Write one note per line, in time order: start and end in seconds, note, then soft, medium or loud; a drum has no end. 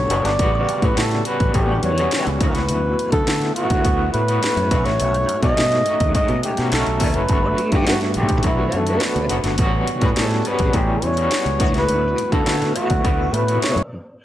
0.00 0.10 G3 medium
0.00 0.11 B3 medium
0.00 0.11 D4 medium
0.00 0.11 F#4 medium
0.00 0.42 A4 medium
0.00 0.27 C#5 loud
0.10 0.22 F#1 medium
0.10 0.33 G3 medium
0.10 0.34 B3 medium
0.10 0.34 D4 medium
0.10 0.34 F#4 medium
0.10 closed hi-hat loud
0.24 0.37 G1 medium
0.24 0.87 D5 loud
0.24 snare soft
0.24 closed hi-hat medium
0.39 0.63 A1 loud
0.39 0.74 C#3 medium
0.39 0.74 G3 medium
0.39 0.74 B3 medium
0.39 0.75 F#4 medium
0.39 kick loud
0.39 closed hi-hat medium
0.69 closed hi-hat medium
0.82 0.94 A2 medium
0.82 1.17 G3 medium
0.82 1.17 B3 medium
0.82 1.18 C#4 medium
0.82 1.18 F#4 medium
0.82 1.00 B4 medium
0.82 kick loud
0.82 closed hi-hat medium
0.97 1.21 A2 loud
0.97 1.26 A4 loud
0.97 snare loud
0.97 closed hi-hat loud
1.11 snare soft
1.11 closed hi-hat soft
1.25 1.49 G3 medium
1.25 1.49 B3 medium
1.25 1.49 C#4 medium
1.25 1.49 F#4 medium
1.25 1.57 B4 loud
1.25 closed hi-hat medium
1.40 1.52 A1 medium
1.40 kick medium
1.40 closed hi-hat medium
1.54 1.78 A1 loud
1.54 1.89 G3 medium
1.54 1.89 B3 medium
1.54 1.89 C#4 medium
1.54 1.89 F#4 medium
1.54 1.84 G4 medium
1.54 kick loud
1.54 closed hi-hat medium
1.83 2.07 E2 medium
1.83 2.26 C#5 loud
1.83 closed hi-hat medium
1.97 2.32 G3 medium
1.97 2.32 B3 medium
1.97 2.32 C#4 medium
1.97 2.32 F#4 medium
1.97 closed hi-hat soft
2.11 snare loud
2.11 closed hi-hat medium
2.27 2.39 C#2 medium
2.27 closed hi-hat soft
2.41 2.53 D2 loud
2.41 2.99 A3 medium
2.41 2.99 B3 medium
2.41 2.99 E4 medium
2.41 3.00 F#4 medium
2.41 kick loud
2.41 closed hi-hat medium
2.49 2.56 A#4 medium
2.55 2.67 C#2 medium
2.55 3.11 B4 loud
2.55 snare soft
2.55 closed hi-hat medium
2.69 2.93 D2 loud
2.69 closed hi-hat medium
2.99 closed hi-hat medium
3.12 3.24 D3 loud
3.12 3.47 A3 medium
3.12 3.47 B3 medium
3.12 3.48 E4 medium
3.12 3.53 A4 loud
3.12 3.48 A4 medium
3.12 kick loud
3.12 closed hi-hat medium
3.27 3.51 D3 medium
3.27 snare loud
3.27 closed hi-hat medium
3.42 snare soft
3.42 closed hi-hat soft
3.55 3.79 A3 medium
3.55 3.79 B3 medium
3.55 3.80 E4 medium
3.55 4.09 F#4 loud
3.55 3.80 F#4 medium
3.55 closed hi-hat medium
3.70 3.82 D2 medium
3.70 kick loud
3.70 closed hi-hat medium
3.85 4.09 D2 medium
3.85 4.19 A3 medium
3.85 4.19 B3 medium
3.85 4.20 E4 medium
3.85 4.20 F#4 medium
3.85 kick loud
3.85 closed hi-hat medium
4.13 4.38 A2 loud
4.13 4.87 B4 loud
4.13 closed hi-hat medium
4.28 4.62 A3 medium
4.28 4.62 B3 medium
4.28 4.63 E4 medium
4.28 4.63 F#4 medium
4.28 closed hi-hat medium
4.43 snare loud
4.43 closed hi-hat loud
4.57 4.68 F#2 medium
4.57 closed hi-hat soft
4.71 4.83 B1 loud
4.71 5.29 A3 medium
4.71 5.29 C#4 medium
4.71 5.29 D#4 medium
4.71 5.29 F#4 medium
4.71 kick loud
4.71 closed hi-hat medium
4.85 4.98 A1 medium
4.85 5.43 C#5 loud
4.85 snare soft
4.85 closed hi-hat medium
5.00 5.24 B1 loud
5.00 closed hi-hat medium
5.14 closed hi-hat soft
5.29 closed hi-hat medium
5.42 5.55 B2 medium
5.42 5.77 A3 medium
5.42 5.77 C#4 medium
5.42 5.77 D#4 medium
5.42 5.77 F#4 medium
5.42 6.11 D#5 loud
5.42 kick loud
5.42 closed hi-hat medium
5.57 5.81 B2 medium
5.57 snare loud
5.57 closed hi-hat loud
5.72 snare soft
5.72 closed hi-hat soft
5.86 6.09 A3 medium
5.86 6.09 C#4 medium
5.86 6.09 D#4 medium
5.86 6.10 F#4 medium
5.86 closed hi-hat medium
6.00 6.12 D#2 medium
6.00 kick medium
6.00 closed hi-hat medium
6.15 6.49 A3 medium
6.15 6.49 C#4 medium
6.15 6.49 D#4 medium
6.15 6.50 F#4 medium
6.15 6.42 D#5 loud
6.15 kick loud
6.15 closed hi-hat medium
6.28 6.41 B2 loud
6.28 closed hi-hat soft
6.43 6.71 G4 medium
6.43 closed hi-hat medium
6.57 6.70 B2 medium
6.57 6.73 A3 medium
6.57 6.73 C#4 medium
6.57 6.73 D#4 medium
6.57 6.74 F#4 medium
6.57 snare soft
6.57 closed hi-hat medium
6.72 6.84 B1 loud
6.72 6.96 A3 medium
6.72 6.97 C#4 medium
6.72 6.97 D#4 medium
6.72 6.97 F#4 medium
6.72 7.17 A4 medium
6.72 snare loud
6.72 closed hi-hat medium
6.86 6.99 B1 medium
6.86 closed hi-hat soft
7.00 7.13 D#2 medium
7.00 7.25 A3 medium
7.00 7.25 C#4 medium
7.00 7.25 D#4 medium
7.00 7.25 A4 medium
7.00 kick medium
7.00 open hi-hat medium
7.14 7.27 F#1 medium
7.14 7.73 B4 loud
7.14 closed hi-hat medium
7.29 7.53 G1 loud
7.29 7.64 A3 medium
7.29 7.65 B3 medium
7.29 7.65 D4 medium
7.29 7.65 F#4 medium
7.29 kick loud
7.29 closed hi-hat medium
7.58 closed hi-hat medium
7.72 7.84 G2 medium
7.72 8.07 A3 medium
7.72 8.08 B3 medium
7.72 8.08 D4 medium
7.72 8.08 F#4 medium
7.72 7.87 G4 medium
7.72 kick medium
7.72 closed hi-hat medium
7.87 8.18 G2 loud
7.87 8.00 F#4 medium
7.87 snare loud
7.87 closed hi-hat loud
8.01 snare soft
8.01 closed hi-hat soft
8.14 8.40 B1 loud
8.14 8.39 A3 medium
8.14 8.39 B3 medium
8.14 8.39 D4 medium
8.14 8.39 F#4 medium
8.14 8.43 G4 medium
8.14 closed hi-hat medium
8.29 kick medium
8.29 closed hi-hat medium
8.43 8.68 B1 loud
8.43 8.79 A3 medium
8.43 8.80 B3 medium
8.43 8.79 D4 medium
8.43 8.77 E4 medium
8.43 8.80 F#4 medium
8.43 kick loud
8.43 closed hi-hat medium
8.72 8.97 F#2 medium
8.72 8.98 A4 medium
8.72 closed hi-hat medium
8.87 9.22 A3 medium
8.87 9.22 B3 medium
8.87 9.22 D4 medium
8.87 9.22 F#4 medium
8.87 closed hi-hat medium
8.97 9.06 A#4 medium
8.97 closed hi-hat medium
9.01 9.47 B4 medium
9.01 snare medium
9.16 9.28 D2 medium
9.16 closed hi-hat soft
9.29 9.43 F#1 medium
9.29 9.53 A3 medium
9.29 9.54 B3 medium
9.29 9.54 D4 medium
9.29 9.54 F#4 medium
9.29 closed hi-hat medium
9.44 9.56 G1 loud
9.44 snare soft
9.44 closed hi-hat medium
9.58 9.83 A1 loud
9.58 9.94 G3 loud
9.58 9.94 B3 medium
9.58 9.94 C#4 medium
9.58 9.94 F#4 loud
9.58 kick loud
9.58 closed hi-hat medium
9.87 closed hi-hat medium
10.01 10.14 A2 medium
10.01 10.37 G3 medium
10.01 10.37 B3 medium
10.01 10.37 C#4 medium
10.01 10.38 F#4 medium
10.01 10.11 B4 medium
10.01 kick loud
10.01 closed hi-hat medium
10.16 10.41 A2 loud
10.16 10.49 A4 medium
10.16 snare loud
10.16 closed hi-hat loud
10.31 snare soft
10.31 closed hi-hat soft
10.45 10.69 G3 medium
10.45 10.69 B3 medium
10.45 10.69 C#4 medium
10.45 10.70 F#4 medium
10.45 10.78 B4 loud
10.45 closed hi-hat medium
10.59 10.72 A1 loud
10.59 kick loud
10.59 closed hi-hat medium
10.73 10.98 A1 loud
10.73 11.09 G3 medium
10.73 11.09 B3 medium
10.73 11.09 C#4 medium
10.73 11.10 E4 medium
10.73 11.06 G4 medium
10.73 kick medium
10.73 closed hi-hat medium
11.02 11.27 E2 medium
11.02 11.76 C#5 loud
11.02 closed hi-hat medium
11.16 11.52 G3 medium
11.16 11.52 B3 medium
11.16 11.52 C#4 medium
11.16 11.52 F#4 medium
11.16 closed hi-hat soft
11.31 snare loud
11.31 closed hi-hat medium
11.46 11.58 C#2 medium
11.46 closed hi-hat soft
11.60 11.73 D2 loud
11.60 12.18 A3 medium
11.60 12.18 B3 medium
11.60 12.19 E4 medium
11.60 12.19 F#4 loud
11.60 kick loud
11.60 closed hi-hat medium
11.73 11.86 C#2 medium
11.73 12.30 B4 loud
11.73 snare soft
11.73 closed hi-hat medium
11.89 12.13 D2 loud
11.89 closed hi-hat medium
12.18 closed hi-hat medium
12.32 12.45 D3 loud
12.32 12.67 A3 medium
12.32 12.67 B3 medium
12.32 12.68 E4 medium
12.32 12.68 F#4 medium
12.32 12.73 A4 loud
12.32 kick loud
12.32 closed hi-hat medium
12.46 12.71 D3 loud
12.46 snare loud
12.46 closed hi-hat loud
12.62 snare soft
12.62 closed hi-hat soft
12.75 12.98 A3 medium
12.75 12.99 B3 medium
12.75 12.99 E4 medium
12.75 12.99 F#4 medium
12.75 13.35 F#4 loud
12.75 closed hi-hat medium
12.90 13.02 D2 medium
12.90 kick medium
12.90 closed hi-hat soft
13.04 13.29 D2 loud
13.04 13.39 A3 medium
13.04 13.39 B3 medium
13.04 13.39 E4 medium
13.04 13.40 F#4 medium
13.04 kick loud
13.04 closed hi-hat medium
13.33 13.57 A2 medium
13.33 13.61 B4 loud
13.33 closed hi-hat medium
13.48 13.83 A3 medium
13.48 13.83 B3 medium
13.48 13.83 E4 medium
13.48 13.83 F#4 medium
13.48 closed hi-hat medium
13.61 13.83 C#5 loud
13.61 snare loud
13.61 closed hi-hat medium
13.76 13.83 F#2 medium
13.76 closed hi-hat soft